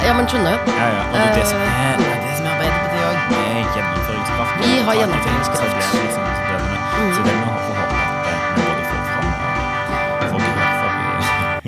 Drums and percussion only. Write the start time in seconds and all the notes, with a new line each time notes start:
0.01 kick, open hi-hat
0.34 open hi-hat
0.66 snare, open hi-hat
1.00 kick, open hi-hat
1.32 kick, open hi-hat
1.65 kick, open hi-hat
1.98 snare, open hi-hat
2.31 open hi-hat
2.63 kick, open hi-hat
2.97 open hi-hat
3.30 snare, open hi-hat
3.63 kick, open hi-hat
3.96 kick, open hi-hat
4.28 kick, open hi-hat
4.61 snare, open hi-hat
4.95 open hi-hat
5.11 kick
5.26 kick, open hi-hat
5.60 open hi-hat
5.93 snare, open hi-hat
6.25 kick, open hi-hat
6.59 kick, open hi-hat
6.92 kick, open hi-hat
7.24 snare, open hi-hat
7.57 open hi-hat
7.89 kick, open hi-hat
8.23 open hi-hat
8.56 snare, open hi-hat
8.90 kick, open hi-hat
9.22 kick, open hi-hat
9.55 kick, open hi-hat
9.88 kick
10.21 mid tom
10.38 snare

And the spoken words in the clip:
Ja, men skjønner du? Ja, ja. Og det er det som Eh, er, ja, det som er Arbeiderpartiet òg, med gjennomføringskraft. Vi har gjennomføringskraft. Ting, Mm. så blir det liksom, så blir det noe med. Så det vi får håpe at eh, vi både får fram og får gehør for i,